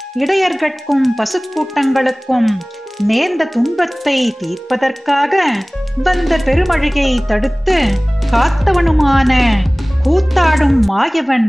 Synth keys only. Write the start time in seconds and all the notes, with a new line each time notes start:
1.29 F#4
1.55 G#4
2.34 C#5
2.60 A#4
2.86 G#4
3.38 G#4
3.64 A#4
3.90 C5
4.43 A#4
5.73 C#5
5.99 C5
6.25 C5
6.52 A#4
6.78 C#5
7.04 D#5
7.82 B4
8.08 E5
8.34 D5
8.60 C5
9.90 C#5
10.16 C5
10.69 A#4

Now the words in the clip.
இடையர்கட்கும் பசுக்கூட்டங்களுக்கும் நேர்ந்த துன்பத்தை தீர்ப்பதற்காக வந்த பெருமழையை தடுத்து காத்தவனுமான கூத்தாடும் மாயவன்